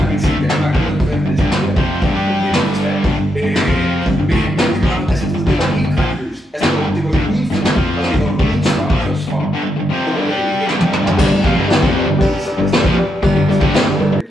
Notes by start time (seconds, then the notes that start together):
Already playing: G2
0.00 D3
0.10 G1 G2 D3
0.23 D2 D3 A3, kick
0.36 G1 G2 D3
0.48 G1 G2 D3, snare, open hi-hat
0.62 G1 G2 D3
0.73 A#1 A#2 F3, kick
0.87 G1 G2 D3
1.00 kick, open hi-hat
1.12 G1 G2 D3
1.25 G1 G2 D3
1.38 G1 G2 D3, kick
1.50 G1 G2 D3, snare, open hi-hat
1.64 G1 G2 D3
1.76 F1 F2 C3 F3, kick
2.01 G1 G2 D3, kick, open hi-hat
2.12 G2
2.16 G3 D4 G4
2.51 G1 G2 D3 G3, snare, open hi-hat
3.03 G1 G2 D3, kick, open hi-hat
3.17 G1 G2 D3
3.43 G1 G2 D3
3.55 G1 G2 D3, snare, open hi-hat
3.67 F2 F3 C4 F4, kick
4.06 G1 G2 D3, kick, open hi-hat
4.20 G1 G2 D3
4.32 D2 D3 A3, kick
4.45 G1 G2 D3
4.57 G1 G2 D3, snare, open hi-hat
4.70 G1 G2 D3
4.83 A#1 A#2 F3, kick
4.96 G1 G2 D3
5.08 kick, open hi-hat
5.21 G1 G2 D3
5.34 G1 G2 D3
5.46 G1 G2 D3, kick, snare
5.59 G1 G2 D3, snare, open hi-hat
5.71 G1 G2 D3
5.84 G1 G2 D3
5.97 A#1 A#2 F3, kick
6.10 open hi-hat
6.60 G1 G2 D3 G3, snare, open hi-hat
6.88 G1 G2 D3
7.13 G1 G2 D3, kick, open hi-hat
7.25 G1 G2 D3
7.50 G1 G2 D3, snare
7.62 G1 G2 D3, snare, open hi-hat
7.75 F2 F3 C4 F4, kick
8.03 snare
8.14 G1 G2 D3, kick, open hi-hat
8.26 G1 G2 D3
8.39 D2 D3 A3, kick
8.50 G1 G2 D3
8.63 G1 G2 D3, snare, open hi-hat
8.76 G1 G2 D3
8.80 D3
8.89 A#1 A#2 F3, kick
9.02 G1 G2 D3
9.27 G2 D3
9.40 G2 D3
9.53 G2 D3
9.64 G2 D3
9.69 G2 D3
9.76 G2 D3
9.89 F2 C3 F3
10.14 G2 D3
10.18 G2 D3
10.27 G3 D4 G4
10.31 G3
10.65 G2 D3 G3, snare
10.81 high tom
10.93 mid tom
11.07 floor tom
11.17 G1 G2 D3 G4 B4 D5, kick, crash
11.31 G1 G2 D3
11.42 A#1 A#2 F3 G4 B4 F5, kick
11.55 G1 G2 D3
11.67 G1 G2 D3 G4 B4 D5, snare, crash
11.80 F1 F2 C3 F3, kick
11.95 G4 B4 D5
12.05 G1 G2 D3
12.19 G4 B4 D5, kick, crash
12.46 G4 B4 D5
12.57 G1 G2 D3
12.72 G4 B4 D5, snare, crash
12.82 A#1 A#2 F3, kick
12.96 G4 B4 D5, muted overdriven electric guitar stroke
13.22 G1 G2 D3 G4 B4 D5, kick, crash
13.36 G1 G2 D3
13.49 G1 G2 D3 G4 B4 D5
13.60 G1 G2 D3 G3, kick
13.74 G4 B4 D5, snare, crash
13.85 G1 G2 D3
13.99 G1 G2 D3 G4 B4 D5
14.12 G1 G2 D3